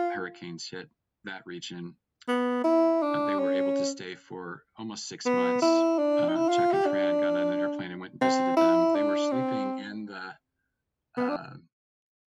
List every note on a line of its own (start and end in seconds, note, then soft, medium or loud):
0.00 0.14 F4 loud
2.28 2.62 B3 medium
2.64 3.04 E4 medium
3.02 3.40 D4 medium
3.39 3.88 C#4 medium
5.26 5.59 B3 medium
5.62 6.00 E4 medium
5.99 6.30 D4 medium
6.29 6.37 D#4 medium
6.36 6.50 E4 medium
6.48 6.74 F4 medium
6.72 6.88 G4 medium
6.86 7.83 D4 medium
8.22 8.55 C4 medium
8.57 8.96 E4 medium
8.95 9.33 D4 medium
9.32 9.81 C4 medium
11.17 11.30 B3 medium
11.29 11.36 D4 medium